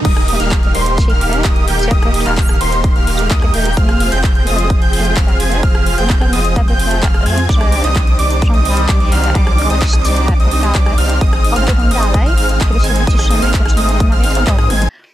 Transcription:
<<
  \new Staff \with { instrumentName = "Analog synth lead" } { \time 4/4 \key ees \major \tempo 4 = 129 ees'''8. f'''8. c'''8. f'''8. ees'''8 g'''8 | ees'''8. f'''8. c'''8. f'''8. ees'''8 g'''8 | f'''8. g'''8. ees'''8. g'''8. f'''8 aes'''8 | f'''8. g'''8. ees'''8. g'''8. f'''8 aes'''8 |
d'''8. ees'''8. d'''8. ees'''8. d'''8 f'''8 | d'''8. ees'''8. d'''8. ees'''8. d'''8 f'''8 | ees'''8. f'''8. ees'''8. f'''8. ees'''8 aes'''8 | ees'''8. f'''8. ees'''8. f'''8. ees'''8 aes'''8 | }
  \new Staff \with { instrumentName = "Supersaw synth" } { \time 4/4 \key ees \major <bes ees' g' bes' ees''>8. <bes ees' g' bes' f''>8. <bes ees' g' bes' c''>8. <bes ees' g' bes' f''>8. <bes ees' g' bes' ees''>8 <bes ees' g' bes' g''>8 | <bes ees' g' bes' ees''>8. <bes ees' g' bes' f''>8. <bes ees' g' bes' c''>8. <bes ees' g' bes' f''>8. <bes ees' g' bes' ees''>8 <bes ees' g' bes' g''>8 | <c' f' aes' c'' f''>8. <c' f' aes' c'' g''>8. <c' f' aes' c'' ees''>8. <c' f' aes' c'' g''>8. <c' f' aes' c'' f''>8 <c' f' aes' c'' aes''>8 | <c' f' aes' c'' f''>8. <c' f' aes' c'' g''>8. <c' f' aes' c'' ees''>8. <c' f' aes' c'' g''>8. <c' f' aes' c'' f''>8 <c' f' aes' c'' aes''>8 |
<d' ees' g' c'' d''>8. <d' ees' g' c'' ees''>8. <d' ees' g' c'' d''>8. <d' ees' g' c'' ees''>8. <d' ees' g' c'' d''>8 <d' ees' g' c'' f''>8 | <d' ees' g' c'' d''>8. <d' ees' g' c'' ees''>8. <d' ees' g' c'' d''>8. <d' ees' g' c'' ees''>8. <d' ees' g' c'' d''>8 <d' ees' g' c'' f''>8 | <c' ees' aes' c'' ees''>8. <c' ees' aes' c'' f''>8. <c' ees' aes' c'' ees''>8. <c' ees' aes' c'' f''>8. <c' ees' aes' c'' ees''>8 <c' ees' aes' c'' aes''>8 | <c' ees' aes' c'' ees''>8. <c' ees' aes' c'' f''>8. <c' ees' aes' c'' ees''>8. <c' ees' aes' c'' f''>8. <c' ees' aes' c'' ees''>8 <c' ees' aes' c'' aes''>8 | }
  \new Staff \with { instrumentName = "String section" } { \clef bass \time 4/4 \key ees \major << { <ees g'>1~ | <ees g'>1 | <f aes'>1~ | <f aes'>1 |
ees1~ | ees1 | ees1~ | ees1 | } \\ { bes1~ | bes1 | c'1~ | c'1~ |
c'1~ | c'1 | aes1~ | aes1 | } >> }
  \new Staff \with { instrumentName = "Sub bass" } { \clef bass \time 4/4 \key ees \major ees,,8. ees,,8. ees,,8. ees,,8. ees,,8 ees,,8 | ees,,8. ees,,8. ees,,8. ees,,8. ees,8 ees,,8 | f,,8. f,,8. f,,8. f,,8. f,,8 f,,8 | f,,8. f,,8. f,,8. f,,8. f,,8 f,8 |
c,8. c,8. c,8. c,8. c,8 c,8 | c,8. c,8. c,8. c,8. c,8 c,8 | aes,,8. aes,,8. aes,,8. aes,,8. aes,,8 aes,,8 | aes,,8. aes,,8. aes,,8. aes,,8. aes,8 aes,,8 | }
  \new DrumStaff \with { instrumentName = "Drums" } \drummode { \time 4/4 <cymc hh bd>16 <hh ss>16 hho16 hh16 <hc hh bd>16 hh16 hho16 hh16 <hh bd>16 hh16 hho16 hh16 <hc hh bd>16 hh16 hho16 hh16 | <hh bd>16 <hh ss>16 hho16 hh16 <hc hh bd>16 <hh ss>16 hho16 hh16 <hh bd>16 hh16 hho16 hh16 <hc hh bd>16 <hh ss>16 hho16 hh16 | <hh bd>16 <hh ss>16 hho16 hh16 <hc hh bd>16 hh16 hho16 hh16 <hh bd>16 hh16 hho16 hh16 <hc hh bd>16 hh16 hho16 hh16 | <hh bd>16 <hh ss>16 hho16 hh16 <hc hh bd>16 <hh ss>16 hho16 hh16 <hh bd>16 hh16 hho16 hh16 <hc hh bd>16 <hh ss>16 hho16 hh16 |
<hh bd>16 <hh ss>16 hho16 hh16 <hc hh bd>16 hh16 hho16 hh16 <hh bd>16 hh16 hho16 hh16 <hc hh bd>16 hh16 hho16 hh16 | <hh bd>16 <hh ss>16 hho16 hh16 <hc hh bd>16 <hh ss>16 hho16 hh16 <hh bd>16 hh16 hho16 hh16 <hc hh bd>16 <hh ss>16 hho16 hh16 | <hh bd>16 <hh ss>16 hho16 hh16 <hc hh bd>16 hh16 hho16 hh16 <hh bd>16 hh16 hho16 hh16 <hc hh bd>16 hh16 hho16 hh16 | <hh bd>16 <hh ss>16 hho16 hho16 <hc hh bd>16 <hh ss>16 hho16 hh16 <hh bd>16 hh16 hho16 hh16 <hc hh bd>16 <hh ss>16 <hho tommh>16 <hh toml>16 | }
>>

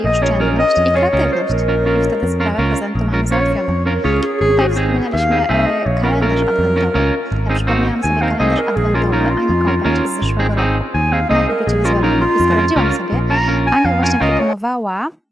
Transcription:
<<
  \new Staff \with { instrumentName = "Clarinet" } { \time 4/4 \key bes \minor \tempo 4 = 165 ees''8 des''8 bes'8 ees''4 des''4 c''8 | bes'2. r4 | r4 des''4. bes'8 aes'8 aes'8 | aes'4 r4 f''4 e''8 ees''8 |
des''8 bes'8 bes'2. | r2 aes''8 f''8 ees''8 bes'8 | aes'8 f'8 ees'8 f'2 r8 | r2 aes''8 f''8 ees''8 bes'8 |
aes'8 f'8 ees'8 f'2 r8 | r8 bes''8 r8 aes''8 f''8 aes''8 ees''8 des''8 | }
  \new Staff \with { instrumentName = "Clean electric guitar" } { \time 4/4 \key bes \minor r8 <des' f' bes'>8 <des' f' bes'>8 r4 <des' f' aes'>8 <des' f' bes'>8 r8 | r8 <des' f' bes'>8 <des' f' bes'>8 r4 <des' f' bes'>8 <des' f' bes'>8 r8 | r8 <des' f' bes'>8 <des' f' des''>8 r4 <des' f' bes'>8 <des' f' des''>8 r8 | r8 <c' ees' aes'>8 <c' ees' aes'>8 r4 <c' ees' aes'>8 <c' ees' aes'>8 r8 |
r8 <des' f' bes'>8 <des' f' bes'>8 r4 <des' f' bes'>8 <des' f' bes'>8 r8 | r8 <c' ees' aes'>8 <c' ees' ges'>8 r4 <c' ees' bes'>8 <c' ees' aes'>8 r8 | r8 <des' f' bes'>8 <des' f' bes'>8 r4 <des' f' bes'>8 <des' f' bes'>8 r8 | r8 <c' ees' aes'>8 <c' ees' aes'>8 r4 <c' ees' aes'>8 <c' ees' aes'>8 r8 |
r8 <des' f' bes'>8 <des' f' bes'>8 r4 <des' f' bes'>8 <des' f' bes'>8 r8 | r8 <des' f' bes'>8 <des' f' bes'>8 r4 <des' f' bes'>8 <des' f' bes'>8 r8 | }
  \new Staff \with { instrumentName = "Picked electric bass" } { \clef bass \time 4/4 \key bes \minor bes,,2 f,4 des,8 r8 | bes,,2 f,4 des,8 r8 | bes,,2 f,4 des,8 r8 | aes,,2 ees,4 c,8 r8 |
bes,,2 f,4 des,8 r8 | aes,,2 ees,4 c,8 r8 | bes,,2 f,4 ees,8 r8 | aes,,2 ees,4 c,8 r8 |
bes,,2 f,4 des,8 r8 | bes,,2 f,4 des,8 r8 | }
>>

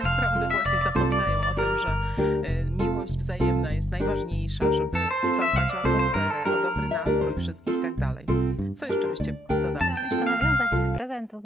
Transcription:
<<
  \new Staff \with { instrumentName = "Clean electric guitar" } { \time 4/4 \key f \major \tempo 4 = 197 f''4. e''8 d''8 d''8 c''8 d''8~ | d''8 d''8 bes'2~ bes'8 r8 | r1 | r1 |
a'8 c''4 e''8 f''8 d''8 c''8 c''8 | bes'8 a'8 bes'2 r4 | r1 | r1 |
a''8 g''4 f''8 f''2 | }
  \new Staff \with { instrumentName = "Nylon-string guitar" } { \time 4/4 \key f \major << { r1 | r1 | r1 | r1 |
r1 | r2 r8 e''8 d''8 c''8 | r1 | r4. c''8 d''4 g''4 |
r1 | } \\ { r4 <c' f' a'>8 r4. <c' f' a'>8 r8 | r4 <d' g' bes'>8 r4. <d' g' bes'>8 r8 | r4 <c' f' a'>8 r4. <c' f' a'>8 r8 | r4 <d' g' bes'>8 r4. <d' g' bes'>8 r8 |
r4 <c' f' a'>8 r4. <c' f' a'>8 r8 | r4 <d' g' bes'>8 r4. <d' g' bes'>8 r8 | r4 <c' f' a'>8 r4. <c' f' a'>8 r8 | r4 <d' g' bes'>8 r4. <d' g' bes'>8 r8 |
r4 <c' f' a'>8 r4. <c' f' a'>8 r8 | } >> }
  \new Staff \with { instrumentName = "Fingered electric bass" } { \clef bass \time 4/4 \key f \major f,,2 f,,4 c,4 | g,,2 g,,4 d,4 | f,,2 f,,4 c,4 | g,,2 g,,4 d,4 |
f,8 r4. c,8 r8 c,4 | g,8 r4. d,8 r8 d,4 | f,8 r4. c,8 r8 c,4 | g,8 r4. d,8 r8 d,4 |
f,8 r4. c,8 r8 c,4 | }
>>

